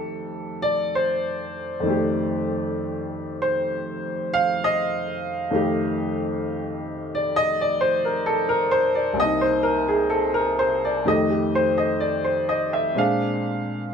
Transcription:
Already playing: F2 D#3 A3 G4 A4
0.62 D5
0.95 C5
1.80 F2 D#3
1.86 A3 G4
3.42 C5
4.34 F5
4.64 D#5
5.51 F2 D#3 A3
5.55 G4
7.15 D5
7.36 D#5
7.61 D5
7.81 C5
8.05 A#4
8.26 A4
8.49 A#4
8.71 C5
8.95 D5
9.13 C2 C3
9.20 A#3 D#5
9.25 D#4
9.41 C5
9.63 A#4
9.88 G#4
10.10 A4
10.34 A#4
10.59 C5
10.85 D5
11.05 F2 D#3 A3 G4 D#5
11.30 G4
11.55 C5
11.78 D#5
12.00 D5
12.24 C5
12.49 D#5
12.73 E5
12.95 A#2 G#3 C4 D4 F5

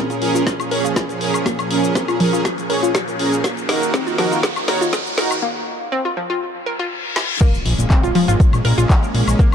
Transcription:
Already playing: A#2 F3 C#4 G#4 A#4, riser
0.10 F4, closed hi-hat, shaker
0.22 F3 C#4 G#4 A#4, open hi-hat
0.35 F4, closed hi-hat, shaker
0.47 kick, snare, closed hi-hat, shaker
0.60 closed hi-hat, high woodblock, shaker
0.71 C#4 G#4 A#4 C#5, open hi-hat
0.84 F4, closed hi-hat, shaker
0.96 kick, snare, closed hi-hat, shaker
1.09 closed hi-hat, shaker
1.21 C#4 G#4 A#4, open hi-hat
1.34 closed hi-hat, high woodblock, shaker
1.46 A#3, kick, snare, closed hi-hat, shaker
1.59 closed hi-hat, high woodblock, shaker
1.71 C#4 G#4 A#4, open hi-hat
1.84 shaker
1.95 C4, kick, snare, closed hi-hat, shaker
2.08 F4, closed hi-hat, high woodblock, shaker
2.20 F3 C#4 G#4 A#4, open hi-hat
2.33 F4, closed hi-hat, shaker
2.45 kick, snare, closed hi-hat, shaker
2.58 closed hi-hat, shaker
2.70 C#4 G#4 A#4 C#5, open hi-hat
2.83 F4, closed hi-hat, shaker
2.95 kick, snare, closed hi-hat, shaker
3.08 closed hi-hat, shaker
3.19 C#4 G#4 A#4, open hi-hat
3.32 closed hi-hat, shaker
3.44 D#2 D#3 A#3 F#4, kick, snare, closed hi-hat, shaker
3.57 closed hi-hat, shaker
3.69 D#4 F#4 A#4, snare, open hi-hat
3.82 closed hi-hat, shaker
3.94 C4, kick, snare, closed hi-hat, shaker
4.07 F4, closed hi-hat, shaker
4.18 F3 D#4 F#4 A#4, snare, open hi-hat
4.31 F4, closed hi-hat, shaker
4.43 kick, snare, closed hi-hat, shaker
4.56 closed hi-hat, high woodblock, shaker
4.68 D#4 F#4 A#4 C#5, snare, open hi-hat
4.81 F4, closed hi-hat, shaker
4.93 kick, snare, closed hi-hat, shaker
5.06 closed hi-hat, shaker
5.18 D#4 F#4 A#4, snare, open hi-hat
5.31 closed hi-hat, high woodblock, shaker
5.42 A#3
5.92 C4
6.05 F4
6.17 F3
6.30 F4
6.42 reverse cymbal
6.66 A#4
6.79 F4
7.16 snare
7.41 G#3 A#3 C#4 A#4, kick, closed hi-hat, crash, impact, shaker
7.54 closed hi-hat, shaker
7.66 A#1, open hi-hat
7.79 A#1, closed hi-hat, shaker
7.90 C4 C5, kick, clap, closed hi-hat, shaker
8.03 A#1 F4 F5, closed hi-hat, shaker
8.15 F3 F4, open hi-hat
8.28 G#1 F4 F5, closed hi-hat, shaker
8.40 kick, closed hi-hat, shaker
8.53 A#1, closed hi-hat, high woodblock, shaker
8.65 A#1 A#4 A#5, open hi-hat
8.78 A#1 F4 F5, closed hi-hat, shaker
8.90 kick, clap, closed hi-hat, shaker
9.03 closed hi-hat, shaker
9.14 A#1, open hi-hat
9.27 A#1, closed hi-hat, high woodblock, shaker
9.39 A#3 A#4, kick, closed hi-hat, shaker

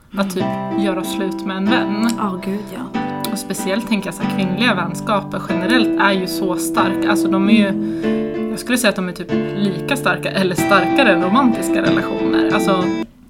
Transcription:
0.40 C3 G3 C4 E4 G4
0.71 C4 E4 G4
1.03 G3 C4 E4 G4
1.65 C3 G3 C4 E4 G4
2.94 G2 D3 G3 B3 D4 G4
3.25 G3 B3 D4 G4
3.57 G3 B3 D4 G4
4.20 G2 D3 G3 B3 D4 G4
5.48 E2 B2 E3 G3 B3 E4
5.80 E3 G3 B3 E4
6.11 E3 G3 B3 E4
6.75 E2 B2 E3 G3 B3 E4
8.02 D3 A3 D4 F4
8.34 A3 D4 F4
9.29 D3 A3 D4 F4
10.57 C3 E3 G3 C4 E4 G4
10.88 E3 G3 C4 E4
11.04 G3 C4 E4
11.21 C3 E3 G3 C4 E4
11.52 E3 G3 C4 E4
11.68 G3 C4 E4
11.85 C3 E3 G3 C4 E4 A4
12.00 G3 C4 E4
12.17 E3 G3 C4 E4
12.32 G3 C4 E4
12.50 G4
12.80 E3 G3 C4 E4

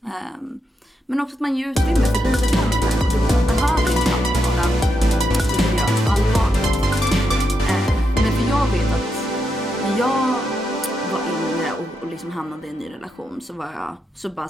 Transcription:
1.75 A1 G3 A3 C4 D4 E4 G4 B4 G5 D6, kick, closed hi-hat
1.96 A1 A3 C4 D4 G4 B4, closed hi-hat
2.03 G3 C4 D4 E4, closed hi-hat
2.07 B4
2.15 B5, closed hi-hat
2.24 A1 A3 C4 D4 G4 B4
2.34 kick, open hi-hat, high woodblock
2.39 closed hi-hat
2.43 B5, closed hi-hat
2.48 closed hi-hat
2.53 A1 A3 C4 D4 G4 C5, snare, closed hi-hat
2.72 B5, closed hi-hat
2.82 A1 A3 C4 D4 G4 B4, closed hi-hat
2.91 closed hi-hat
3.01 B5, kick
3.10 A1 A3 C4 D4 G4 B4, closed hi-hat
3.28 B1 A3 B3 D4 F4 B4, kick, closed hi-hat
3.48 B1 A3 B3 D4 F4 B4, closed hi-hat
3.56 A3 B3 D4 F4 C6, kick, closed hi-hat
3.60 B4
3.68 closed hi-hat
3.77 B1 A3 B3 D4 F4 B4 C6
3.87 open hi-hat, high woodblock
3.92 closed hi-hat
3.96 B5, closed hi-hat
4.01 closed hi-hat
4.06 B1 A3 B3 D4 F4 D5, snare, closed hi-hat
4.25 B5, closed hi-hat
4.35 B1 A3 B3 D4 F4 B4, closed hi-hat
4.44 closed hi-hat
4.63 B1 A3 B3 D4 F4 B4, closed hi-hat
4.81 A1 G3 A3 C4 D4 E4 G4 B4 G5 D6, kick, closed hi-hat
5.01 A1 A3 C4 D4 G4 B4, closed hi-hat
5.09 G3 C4 D4 E4 B4, closed hi-hat
5.21 B5, closed hi-hat
5.30 A1 A3 C4 D4 G4 B4
5.40 kick, open hi-hat, high woodblock
5.44 closed hi-hat
5.49 B5, closed hi-hat
5.54 closed hi-hat
5.59 A1 A3 C4 D4 G4 C5, snare, closed hi-hat
5.78 B5, closed hi-hat
5.88 A2 A3 C4 D4 G4 B4, closed hi-hat
5.97 closed hi-hat
6.07 B5, kick
6.16 A2 A3 C4 D4 G4 B4, closed hi-hat
6.34 G1 G3 C4 D4 F4 A4 C5, kick, closed hi-hat
6.54 G1 G3 C4 D4 F4 C5, closed hi-hat
6.62 G3 C4 D4 F4 C6, kick, closed hi-hat
6.66 A4
6.73 closed hi-hat
6.83 G1 G3 C4 D4 F4 C5 C6
6.92 open hi-hat, high woodblock
6.97 closed hi-hat
7.02 D6, closed hi-hat
7.07 closed hi-hat
7.11 G1 G3 C4 D4 F4 D5, snare, closed hi-hat
7.30 G1 G3 C4 D4 F4 B4 D6, closed hi-hat
7.40 closed hi-hat
7.50 closed hi-hat
7.59 G1 G3 C4 D4 F4 D5
7.69 G2 G3 C4 D4 F4 D5, closed hi-hat
7.85 A1 G3 A3 C4 D4 G4 A4 B4 D5 G5 C6, kick
7.90 E4 B4
8.14 A1 G3 A3 C4 D4 G4 B4 C6, kick
8.18 E4 A4

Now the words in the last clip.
Eh, men också att man ger utrymme, för livet händer och det behöver inte alltid vara så seriöst och allvarligt. Eh, men för jag vet att när jag var yngre och, och liksom hamnade i en ny relation så var jag så bara